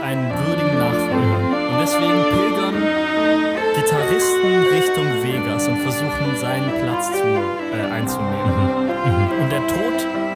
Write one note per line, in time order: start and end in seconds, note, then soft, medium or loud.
0.00 0.27 C2 soft
0.00 0.35 G2 soft
0.00 0.11 C4 soft
0.00 0.31 E4 medium
0.00 0.32 E4 medium
0.00 0.35 E4 soft
0.00 0.35 G4 soft
0.00 0.34 C5 soft
0.00 0.32 E5 medium
0.00 0.35 E5 medium
0.00 0.34 G5 soft
0.11 0.32 C4 soft
0.31 2.70 F2 medium
0.31 1.14 D4 medium
0.31 1.13 D4 medium
0.31 1.16 D5 medium
0.52 0.84 F3 soft
0.73 1.05 A3 soft
0.92 1.25 F4 medium
1.11 1.54 C4 medium
1.11 1.45 A4 medium
1.11 1.52 C5 medium
1.32 1.65 F4 medium
1.52 2.74 D4 loud
1.52 2.73 D4 medium
1.52 2.72 D5 medium
1.52 1.85 F5 medium
1.72 2.05 A5 medium
1.93 2.26 F5 medium
2.12 2.45 A4 medium
2.33 2.66 F4 medium
2.54 2.75 A3 soft
2.73 5.29 F#2 medium
2.73 3.58 D#4 medium
2.73 3.56 D#4 loud
2.73 3.59 D#5 medium
2.96 3.29 F#3 soft
3.17 3.50 A3 medium
3.36 3.70 D#4 medium
3.57 4.01 A4 medium
3.57 4.04 A4 medium
3.57 3.92 C5 soft
3.57 4.02 A5 medium
3.79 4.14 A4 medium
3.99 5.34 F#4 medium
3.99 4.35 D#5 medium
3.99 5.32 F#5 medium
4.22 4.57 C6 medium
4.44 4.79 D#5 soft
4.66 5.02 C5 soft
4.87 5.24 D#4 soft
5.10 5.33 A3 soft
5.33 8.01 G2 soft
5.33 6.69 D4 medium
5.33 6.71 D4 medium
5.33 6.70 D5 medium
5.57 5.93 D3 soft
5.80 6.16 G3 soft
6.02 6.38 D4 soft
6.25 6.61 B4 soft
6.47 6.83 G4 soft
6.67 6.91 E4 medium
6.67 6.94 E4 medium
6.67 7.06 D5 soft
6.67 6.92 E5 medium
6.90 7.14 F4 medium
6.90 7.15 F4 medium
6.90 7.15 F5 medium
6.90 7.29 B5 soft
7.13 7.37 G4 medium
7.13 7.39 G4 medium
7.13 7.51 D5 soft
7.13 7.38 G5 medium
7.35 7.61 F4 medium
7.35 7.59 F4 medium
7.35 7.74 B4 soft
7.35 7.60 F5 medium
7.58 7.96 D4 soft
7.58 7.84 E4 medium
7.58 7.81 E4 medium
7.58 7.84 E5 medium
7.81 8.05 G3 soft
7.81 8.03 D4 medium
7.81 8.05 D5 medium
8.04 10.35 C2 medium
8.04 8.92 C4 medium
8.04 8.90 C4 medium
8.04 8.89 C5 medium
8.27 8.61 G2 soft
8.48 8.82 G3 soft
8.68 9.02 C4 soft
8.88 9.32 F4 medium
8.88 9.31 F4 medium
8.88 9.23 C5 medium
8.88 9.30 F5 medium
9.11 9.45 G4 medium
9.30 10.35 E4 medium
9.30 9.65 C5 medium
9.30 10.35 E5 medium
9.52 9.86 C6 medium
9.73 10.07 C5 medium
9.94 10.28 C4 soft
10.15 10.35 G3 medium